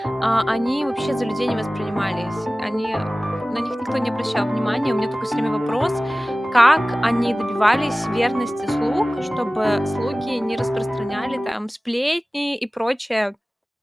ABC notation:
X:1
M:4/4
L:1/16
Q:"Swing" 1/4=125
K:Am
V:1 name="Upright piano"
c' g c' G g c' G g c' g c' G g c' G g | c' a c' A a c' A a d' b d' B b d' B b | c' a c' A a c' A a c' a c' A a c' A a | [K:G] c' g c' G g c' G g d' g d' G g d' G g |
^c' g c' G g c' G g =c' f c' F f c' F f | b g b G g b G g b g b G g b G g |]
V:2 name="Upright piano" clef=bass
[C,,C,]4 [G,C]4 [G,,,G,,]4 [_A,,,_A,,]4 | [A,,,A,,]4 [A,C]4 [^G,,,^G,,]4 [B,D]4 | [A,,C]4 [B,,D]4 C,4 D,4 | [K:G] [C,,C,]4 [G,C]4 [B,,,B,,]4 [G,D]4 |
[A,,,A,,]4 [G,^C]4 [D,,D,]4 [F,=C]4 | [G,,,G,,]4 [G,B,D]4 [C,,C,]4 [G,B,]4 |]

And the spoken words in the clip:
а, они вообще за людей не воспринимались. Они на них никто не обращал внимания. У меня только все время вопрос, как они добивались верности слуг, чтобы слуги не распространяли там сплетни и прочее